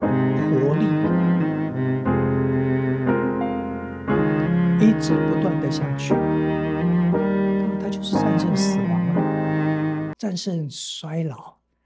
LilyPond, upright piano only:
<<
  \new Staff \with { instrumentName = "Upright piano" } { \time 6/8 \key aes \major \tempo 4. = 59 << { r2. | r2 f''4 | r2. | r2. |
r2. | } \\ { <aes c' ees' aes'>4 r8 <aes ces' c' ees' f'>4 r8 | <aes c' f' aes'>4 r8 <aes c' f' bes'>4 r8 | <aes des' f' aes'>4 r8 <aes des' f' bes'>4 r8 | <g bes ees' g'>4 r8 <g bes ees' bes'>4 r8 |
<ees c' ees' aes''>4 r8 <aes c' ees' g'>4 r8 | } >> }
  \new Staff \with { instrumentName = "Upright piano" } { \clef bass \time 6/8 \key aes \major <aes,, aes,>2. | <f,, f,>2. | <des, des>2. | <ees, ees>2. |
<aes,, aes,>2. | }
>>